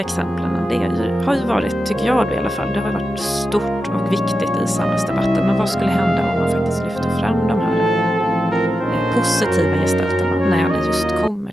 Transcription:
X:1
M:3/4
L:1/8
Q:1/4=96
K:Fm
V:1 name="Cornet"
A3 B c2 | d4 A B | d3 e =e2 | f3 z c z |
[K:Gblyd] =A3 B c2 | B3 d e2 |]
V:2 name="French horn"
F4 G2 | B A F G F2 | D E F2 =E G | A2 B z A =A- |
[K:Gblyd] =A2 F2 E F | G E D2 E F |]
V:3 name="Trumpet"
C C C C C C | F F F F F F | D D D D C C | C C C C C C |
[K:Gblyd] C C C C D D | D D D D E E |]
V:4 name="Trombone" clef=bass
F, F, F, F, G, G, | A, A, A, A, A, A, | G, G, G, G, G, G, | A, A, A, A, A, A, |
[K:Gblyd] F, F, F, F, F, F, | G, G, G, G, G, G, |]
V:5 name="Tuba" clef=bass
F,,2 F,,2 E,,2 | D,,2 D,,2 D,,2 | B,,,2 B,,,2 C,,2 | F,,,2 F,,,2 F,,,2 |
[K:Gblyd] =A,,,2 A,,,2 B,,,2 | G,,2 G,,2 E,,2 |]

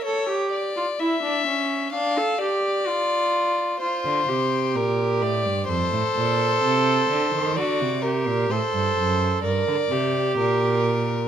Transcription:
X:1
M:4/4
L:1/16
Q:1/4=64
K:Gm
V:1 name="Violin"
^c2 d2 =e4 f2 d6 | c4 B2 d2 c8 | d2 B2 c4 d4 B4 |]
V:2 name="Viola"
A G2 F =E D ^C2 D A G2 F4 | F2 G6 A8 | ^F2 G2 A4 B2 G6 |]
V:3 name="Cello" clef=bass
z16 | z D, C,2 B,,2 A,, G,, F,, A,, B,,2 C,2 D, E, | D, C,2 B,, A,, G,, ^F,,2 G,, D, C,2 B,,4 |]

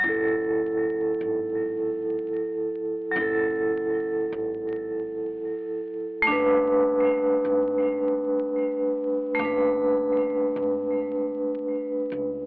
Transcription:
X:1
M:4/4
L:1/8
Q:"Swing 16ths" 1/4=77
K:F#m
V:1 name="Vibraphone"
[F,EA]8 | [F,EA]8 | [A,DB]8 | [A,DB]8 |]
V:2 name="Upright bass" clef=bass
F,,,3 G,,,3 z2 | F,,,3 G,,,3 z2 | F,,,3 G,,,3 z2 | F,,,3 G,,,3 z C,, |]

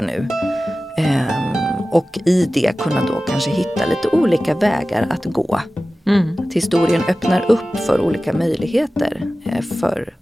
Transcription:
X:1
M:4/4
L:1/16
Q:"Swing 16ths" 1/4=121
K:F
V:1 name="Steel-string acoustic guitar"
z2 e6 g2 a2 g2 z2 | z6 [FA] [Ac]3 [Bd]4 [Gc]2- | [Gc]8- [Gc]2 z6 | z6 [FA] [Ac] [Ac]2 [FA]4 [DG]2- |
[DG]2 z12 z2 |]
V:2 name="Nylon-string guitar"
z B,2 D2 A,2 z C2 C2 A,2 A,2 | z A,2 C2 A,2 z C2 C2 A,2 A,2 | z B,2 C2 B,2 z C2 C2 A,2 E,2 | z A,2 C2 A,2 z3 C2 A,2 A,2 |
z A,2 C2 B,2 z D2 D2 B,2 B,2 |]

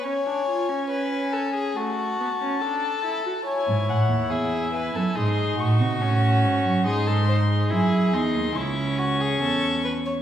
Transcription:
X:1
M:4/4
L:1/16
Q:1/4=70
K:C#phr
V:1 name="Violin"
g8 a8 | g2 f2 e2 g2 ^b2 c'6 | ^b4 g2 b2 c'8 |]
V:2 name="Violin"
c4 B2 A G F4 A4 | c4 G2 B A G2 F6 | G A ^B G4- G E2 F G A2 =B c |]
V:3 name="Viola"
C D ^E C4- C A,2 B, C D2 =E F | E8 ^D4 C4 | ^D4 E2 D2 C8 |]
V:4 name="Cello" clef=bass
z16 | z G,, A,, ^D,, E,,3 F,, G,,2 A,, ^B,, A,,2 G,, F,, | G,,4 F,,2 E,, ^D,, C,,4 E,,4 |]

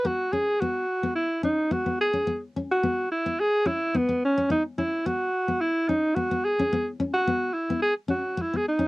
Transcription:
X:1
M:4/4
L:1/16
Q:"Swing 16ths" 1/4=108
K:Bmix
V:1 name="Alto saxophone"
F2 G2 F4 E2 D2 F2 G2- | G z2 F3 E2 G2 E2 B,2 C2 | D2 E2 F4 E2 D2 F2 G2- | G z2 F3 E2 G2 F2 E G D2 |]
V:2 name="Nylon-string guitar"
B,2 C2 B,2 z B,2 z C2 B, B,2 C | B,2 C2 B,2 z B,2 z C2 B, B,2 C | B,2 C2 B,2 z B,2 z C2 B, B,2 C | B,2 C2 B,2 z B,2 z C2 z B,2 C |]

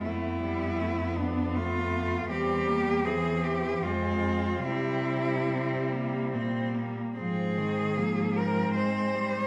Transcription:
X:1
M:3/4
L:1/16
Q:1/4=77
K:Cphr
V:1 name="Cello"
=E6 =D2 F4 | G4 A2 G2 F4 | =E8 z4 | A6 B2 c4 |]
V:2 name="Cello"
=B,12 | C2 B,2 C4 C4 | C4 C2 B,2 C2 B,2 | C4 B,2 C6 |]
V:3 name="Cello" clef=bass
=A,2 G,2 A,2 =B,2 A,4 | G,4 =E,4 A,4 | G,8- G,3 z | F,2 E,2 F,4 A,2 G,2 |]
V:4 name="Cello" clef=bass
F,,12 | =E,,8 F,,4 | C,8 B,,3 z | A,,12 |]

